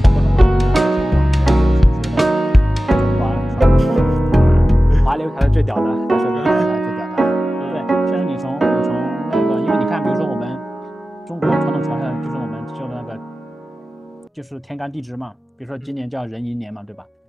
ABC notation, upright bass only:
X:1
M:4/4
L:1/16
Q:"Swing 16ths" 1/4=84
K:D#phr
V:1 name="Upright bass" clef=bass
F,,,4 z2 C,,2 B,,,2 A,,,2 z2 G,,, z | G,,,4 =F,,, z E,,,2 E,,,2 E,,,2 z2 G,,, z | z16 | z16 |
z16 |]